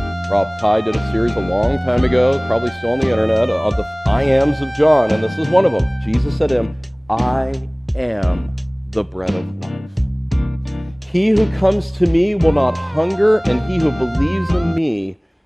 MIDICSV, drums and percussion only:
0, 0, Header, 1, 2, 480
1, 0, Start_track
1, 0, Tempo, 695249
1, 2808, Time_signature, 12, 3, 24, 8
1, 10204, End_track
2, 0, Start_track
2, 0, Title_t, "Drums"
2, 166, Note_on_c, 9, 42, 63
2, 235, Note_off_c, 9, 42, 0
2, 406, Note_on_c, 9, 42, 55
2, 475, Note_off_c, 9, 42, 0
2, 645, Note_on_c, 9, 42, 74
2, 654, Note_on_c, 9, 38, 94
2, 714, Note_off_c, 9, 42, 0
2, 723, Note_off_c, 9, 38, 0
2, 885, Note_on_c, 9, 42, 59
2, 954, Note_off_c, 9, 42, 0
2, 1126, Note_on_c, 9, 36, 69
2, 1127, Note_on_c, 9, 42, 56
2, 1195, Note_off_c, 9, 36, 0
2, 1196, Note_off_c, 9, 42, 0
2, 1366, Note_on_c, 9, 36, 96
2, 1366, Note_on_c, 9, 42, 70
2, 1435, Note_off_c, 9, 36, 0
2, 1435, Note_off_c, 9, 42, 0
2, 1606, Note_on_c, 9, 42, 53
2, 1675, Note_off_c, 9, 42, 0
2, 1843, Note_on_c, 9, 42, 48
2, 1912, Note_off_c, 9, 42, 0
2, 2082, Note_on_c, 9, 42, 75
2, 2091, Note_on_c, 9, 38, 104
2, 2151, Note_off_c, 9, 42, 0
2, 2160, Note_off_c, 9, 38, 0
2, 2321, Note_on_c, 9, 42, 43
2, 2390, Note_off_c, 9, 42, 0
2, 2560, Note_on_c, 9, 42, 53
2, 2562, Note_on_c, 9, 36, 68
2, 2629, Note_off_c, 9, 42, 0
2, 2631, Note_off_c, 9, 36, 0
2, 2801, Note_on_c, 9, 42, 68
2, 2802, Note_on_c, 9, 36, 93
2, 2870, Note_off_c, 9, 42, 0
2, 2871, Note_off_c, 9, 36, 0
2, 3042, Note_on_c, 9, 42, 61
2, 3111, Note_off_c, 9, 42, 0
2, 3279, Note_on_c, 9, 42, 53
2, 3348, Note_off_c, 9, 42, 0
2, 3519, Note_on_c, 9, 42, 75
2, 3527, Note_on_c, 9, 38, 89
2, 3588, Note_off_c, 9, 42, 0
2, 3596, Note_off_c, 9, 38, 0
2, 3758, Note_on_c, 9, 42, 55
2, 3827, Note_off_c, 9, 42, 0
2, 4000, Note_on_c, 9, 42, 54
2, 4001, Note_on_c, 9, 36, 66
2, 4069, Note_off_c, 9, 42, 0
2, 4071, Note_off_c, 9, 36, 0
2, 4236, Note_on_c, 9, 42, 75
2, 4241, Note_on_c, 9, 36, 92
2, 4305, Note_off_c, 9, 42, 0
2, 4310, Note_off_c, 9, 36, 0
2, 4480, Note_on_c, 9, 42, 57
2, 4549, Note_off_c, 9, 42, 0
2, 4720, Note_on_c, 9, 42, 53
2, 4789, Note_off_c, 9, 42, 0
2, 4961, Note_on_c, 9, 42, 75
2, 4970, Note_on_c, 9, 38, 97
2, 5030, Note_off_c, 9, 42, 0
2, 5039, Note_off_c, 9, 38, 0
2, 5204, Note_on_c, 9, 42, 52
2, 5273, Note_off_c, 9, 42, 0
2, 5445, Note_on_c, 9, 36, 71
2, 5446, Note_on_c, 9, 42, 55
2, 5514, Note_off_c, 9, 36, 0
2, 5515, Note_off_c, 9, 42, 0
2, 5682, Note_on_c, 9, 42, 64
2, 5684, Note_on_c, 9, 36, 86
2, 5751, Note_off_c, 9, 42, 0
2, 5753, Note_off_c, 9, 36, 0
2, 5922, Note_on_c, 9, 42, 62
2, 5991, Note_off_c, 9, 42, 0
2, 6165, Note_on_c, 9, 42, 53
2, 6234, Note_off_c, 9, 42, 0
2, 6404, Note_on_c, 9, 42, 69
2, 6412, Note_on_c, 9, 38, 93
2, 6473, Note_off_c, 9, 42, 0
2, 6481, Note_off_c, 9, 38, 0
2, 6645, Note_on_c, 9, 42, 56
2, 6714, Note_off_c, 9, 42, 0
2, 6883, Note_on_c, 9, 42, 47
2, 6885, Note_on_c, 9, 36, 66
2, 6952, Note_off_c, 9, 42, 0
2, 6954, Note_off_c, 9, 36, 0
2, 7122, Note_on_c, 9, 42, 67
2, 7125, Note_on_c, 9, 36, 96
2, 7191, Note_off_c, 9, 42, 0
2, 7194, Note_off_c, 9, 36, 0
2, 7368, Note_on_c, 9, 42, 54
2, 7437, Note_off_c, 9, 42, 0
2, 7607, Note_on_c, 9, 42, 50
2, 7676, Note_off_c, 9, 42, 0
2, 7846, Note_on_c, 9, 42, 78
2, 7854, Note_on_c, 9, 38, 98
2, 7915, Note_off_c, 9, 42, 0
2, 7923, Note_off_c, 9, 38, 0
2, 8089, Note_on_c, 9, 42, 51
2, 8158, Note_off_c, 9, 42, 0
2, 8325, Note_on_c, 9, 42, 55
2, 8326, Note_on_c, 9, 36, 66
2, 8333, Note_on_c, 9, 38, 30
2, 8394, Note_off_c, 9, 42, 0
2, 8395, Note_off_c, 9, 36, 0
2, 8402, Note_off_c, 9, 38, 0
2, 8566, Note_on_c, 9, 36, 88
2, 8567, Note_on_c, 9, 42, 69
2, 8635, Note_off_c, 9, 36, 0
2, 8636, Note_off_c, 9, 42, 0
2, 8804, Note_on_c, 9, 42, 64
2, 8873, Note_off_c, 9, 42, 0
2, 9046, Note_on_c, 9, 42, 55
2, 9115, Note_off_c, 9, 42, 0
2, 9288, Note_on_c, 9, 42, 78
2, 9297, Note_on_c, 9, 38, 92
2, 9357, Note_off_c, 9, 42, 0
2, 9366, Note_off_c, 9, 38, 0
2, 9528, Note_on_c, 9, 42, 52
2, 9597, Note_off_c, 9, 42, 0
2, 9768, Note_on_c, 9, 42, 52
2, 9769, Note_on_c, 9, 36, 66
2, 9837, Note_off_c, 9, 42, 0
2, 9838, Note_off_c, 9, 36, 0
2, 10009, Note_on_c, 9, 36, 97
2, 10009, Note_on_c, 9, 42, 70
2, 10078, Note_off_c, 9, 36, 0
2, 10078, Note_off_c, 9, 42, 0
2, 10204, End_track
0, 0, End_of_file